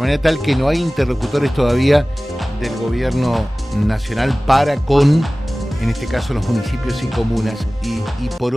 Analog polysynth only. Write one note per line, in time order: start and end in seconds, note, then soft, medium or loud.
0.28 0.36 A#3 loud
0.28 0.36 G4 medium
0.28 0.36 G#4 medium
0.28 0.36 C5 loud
0.40 0.52 A#3 medium
0.40 0.52 G4 medium
0.40 0.52 G#4 medium
0.40 0.52 C5 loud
0.63 0.71 A#3 medium
0.63 0.71 G4 medium
0.63 0.71 G#4 medium
0.63 0.71 C5 loud
1.34 1.67 A#3 medium
1.34 1.67 G4 medium
1.34 1.67 G#4 medium
1.34 1.67 C5 loud
1.69 1.80 G#3 loud
1.69 1.80 F4 medium
1.69 1.80 G4 medium
1.69 1.80 D#5 loud
1.82 1.94 G#3 medium
1.82 1.94 F4 medium
1.82 1.94 G4 medium
1.82 1.94 D#5 loud
2.17 2.25 G#3 loud
2.17 2.25 F4 medium
2.17 2.25 G4 medium
2.17 2.25 D#5 loud
2.29 2.41 G#3 medium
2.29 2.41 F4 medium
2.29 2.41 G4 medium
2.29 2.41 D#5 medium
2.52 2.85 G#3 loud
2.52 2.85 F4 medium
2.52 2.85 G4 medium
2.52 2.85 D#5 loud
2.87 2.97 G#3 medium
2.87 2.97 F4 medium
2.87 2.97 G4 medium
2.87 2.97 D#5 medium
3.00 3.07 G#3 medium
3.00 3.07 F4 medium
3.00 3.08 G4 medium
3.00 3.08 D#5 loud
3.11 3.19 G#3 loud
3.11 3.19 F4 medium
3.11 3.20 G4 medium
3.11 3.20 D#5 loud
4.06 4.14 G#3 loud
4.06 4.14 D4 medium
4.06 4.14 G4 medium
4.06 4.14 C5 loud
4.18 4.30 G#3 medium
4.18 4.30 D4 medium
4.18 4.30 G4 medium
4.18 4.30 C5 loud
4.42 4.49 G#3 medium
4.42 4.49 D4 medium
4.42 4.49 G4 medium
4.42 4.50 C5 loud
5.13 5.45 G#3 medium
5.13 5.45 D4 medium
5.13 5.45 G4 medium
5.13 5.45 C5 loud
5.47 5.58 G#3 loud
5.47 5.58 D4 medium
5.47 5.58 G4 medium
5.47 5.58 C5 loud
5.60 5.70 G#3 loud
5.60 5.70 D4 medium
5.60 5.70 G4 medium
5.60 5.70 C5 loud
5.95 6.03 A#3 medium
5.95 6.03 D4 medium
5.95 6.03 D#4 medium
5.95 6.03 C5 loud
6.07 6.19 A#3 medium
6.07 6.19 D4 medium
6.07 6.19 D#4 medium
6.07 6.19 C5 medium
6.31 6.63 A#3 loud
6.31 6.63 D4 loud
6.31 6.63 D#4 medium
6.31 6.63 C5 loud
6.66 6.75 A#3 medium
6.66 6.75 D4 medium
6.66 6.75 D#4 medium
6.66 6.75 C5 medium
6.78 6.85 A#3 medium
6.78 6.85 D4 medium
6.78 6.86 D#4 medium
6.78 6.86 C5 medium
6.89 6.97 A#3 medium
6.89 6.97 D4 medium
6.89 6.97 D#4 medium
6.89 6.98 C5 loud
7.84 7.92 A#3 medium
7.84 7.92 G4 medium
7.84 7.92 G#4 medium
7.84 7.92 C5 loud
7.96 8.08 A#3 medium
7.96 8.08 G4 medium
7.96 8.08 G#4 medium
7.96 8.08 C5 medium
8.20 8.27 A#3 loud
8.20 8.27 G4 medium
8.20 8.27 G#4 medium
8.20 8.28 C5 loud